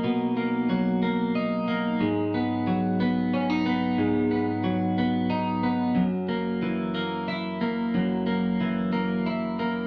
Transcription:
X:1
M:6/8
L:1/16
Q:3/8=61
K:G#m
V:1 name="Clean electric guitar"
[B,,F,A,D]2 A,2 F,2 A,2 D2 A,2 | G,,2 B,2 F,2 B,2 C D B,2 | G,,2 B,2 F,2 B,2 D2 B,2 | F,,2 A,2 E,2 A,2 E2 A,2 |
F,,2 A,2 E,2 A,2 E2 A,2 |]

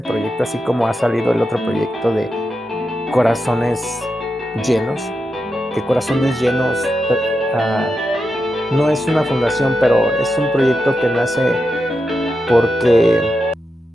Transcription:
X:1
M:4/4
L:1/8
Q:1/4=160
K:Amix
V:1 name="Lead electric guitar"
z8 | z8 | z8 | z8 |
A2 B2 c4 | d3 A4 z | A2 B2 c4 | B3 B4 z |
A2 B2 c4 |]
V:2 name="Clean electric guitar"
[CE] [FA] [EG]2 [GB] [Ac] [EA] [FA] | [A,E] [=FA] [EG]2 [FA] [GB] [FA] [FA] | [DF] [GB] [FA]2 [FB] [Ac] [FA] [FA] | [B,E] [FA] [EG]2 [GB] [Ac] [GB] [GB] |
[CE] [FA] [EG]2 [GB] [Ac] [EA] [FA] | [A,E] [=FA] [EG]2 [FA] [GB] [FA] [FA] | [DF] [GB] [FA]2 [FB] [Ac] [FA] [FA] | [B,E] [FA] [EG]2 [GB] [FA] [DF] [CE] |
[CE] [FA] [EG]2 [GB] [Ac] [EA] [FA] |]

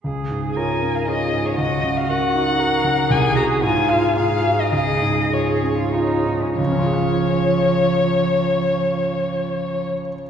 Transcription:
X:1
M:3/4
L:1/16
Q:1/4=103
K:Db
V:1 name="Violin"
z4 a3 f e3 d | e3 f g8 | a2 b2 a2 f2 f3 e | e4 d6 z2 |
d12- | d12 |]
V:2 name="Cello"
A4 B4 A4 | G8 B4 | A4 F4 A4 | A4 A3 F E3 D |
F,12- | F,12 |]
V:3 name="Grand piano"
D,,2 A,,2 [Fd]2 D2 [Fd]2 A,,2 | D,,2 D,2 [GB]2 E2 [GB]2 D,2 | C,,2 [GA]2 A,,2 [FA]2 A,,2 [GA]2 | D,,2 A,,2 [FA]2 D2 [FA]2 A,,2 |
[D,,D,DFAf]12- | [D,,D,DFAf]12 |]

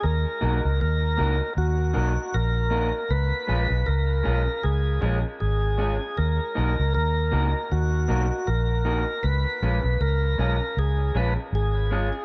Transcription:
X:1
M:4/4
L:1/16
Q:"Swing 16ths" 1/4=78
K:Ebm
V:1 name="Tonewheel organ"
B4 B4 G4 B4 | c4 B4 A2 A2 A4 | B4 B4 G4 B4 | c4 B4 A2 c2 A4 |]
V:2 name="Clean electric guitar"
z2 [B,EGB]2 z2 [B,EGB]2 z2 [B,EGB]2 z2 [B,EGB]2 | z2 [A,DFA]2 z2 [A,DFA]2 z2 [A,DFA]2 z2 [A,DFA]2 | z2 [B,EGB]2 z2 [B,EGB]2 z2 [B,EGB]2 z2 [B,EGB]2 | z2 [A,DFA]2 z2 [A,DFA]2 z2 [A,DFA]2 z2 [A,DFA]2 |]
V:3 name="Fingered electric bass" clef=bass
E,, z C,, D,, E,,2 D,, z E,,2 C,, z B,,,3 z | D,, z B,,, C,, D,,2 C,, z D,,2 B,,, z A,,,3 z | E,, z C,, D,, E,,2 D,, z E,,2 C,, z B,,,3 z | D,, z B,,, C,, D,,2 C,, z D,,2 B,,, z A,,,3 z |]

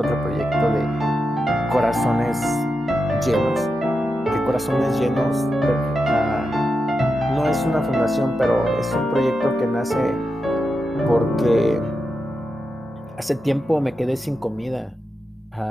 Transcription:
X:1
M:3/4
L:1/16
Q:1/4=125
K:Dm
V:1 name="Grand piano"
d3 e f4 a3 g | f2 a2 g4 f4 | e2 d2 c2 d2 e4 | A4 ^c4 d3 c |
d3 e f4 a3 f | e2 g2 f4 e4 | d2 c2 B2 c2 d4 | A4 ^c4 d3 c |
[D,,A,,F,A,DFd]12- | [D,,A,,F,A,DFd]12 |]
V:2 name="Grand piano"
D,,4 [D,A,F]4 [D,A,F]4 | B,,,4 [D,B,F]4 [D,B,F]4 | G,,,4 [E,B,G]4 [E,B,G]4 | A,,,4 [^C,A,G]4 [C,A,G]4 |
D,,4 [D,A,F]4 [D,A,F]4 | C,,4 [E,A,C]4 [E,A,C]4 | B,,,4 [G,B,D]4 [G,B,D]4 | A,,,4 [E,G,^C]4 [E,G,C]4 |
z12 | z12 |]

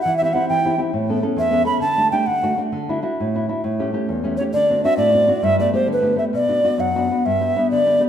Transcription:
X:1
M:6/8
L:1/16
Q:3/8=133
K:G
V:1 name="Ocarina"
f2 e e f2 g4 z2 | z6 e4 b2 | a4 g2 f4 z2 | z12 |
z8 z2 ^c2 | d4 e2 d6 | e2 d2 c2 B4 e2 | [K:Bm] d6 f6 |
e6 d4 z2 |]
V:2 name="Nylon-string guitar"
E,2 [CEG]2 [CEG]2 E,2 [CEG]2 [CEG]2 | A,,2 [B,^CA]2 [B,CA]2 E,,2 [B,CA]2 [B,CA]2 | D,2 [A,DG]2 [A,DG]2 D,2 [A,DF]2 [A,DF]2 | D,2 [DEF]2 [DEF]2 A,,2 [DEF]2 [DEF]2 |
A,,2 [A,^CG]2 [A,CG]2 E,,2 [A,CG]2 [A,CG]2 | D,2 [CDF]2 [CDF]2 A,,2 [CDF]2 [CDF]2 | G,,2 [A,B,G]2 [A,B,G]2 D,2 [A,B,G]2 [A,B,G]2 | [K:Bm] B,,2 [B,DF]2 [B,DF]2 F,,2 [B,DF]2 [B,DF]2 |
G,,2 [B,DG]2 [B,DG]2 D,2 [B,DG]2 [B,DG]2 |]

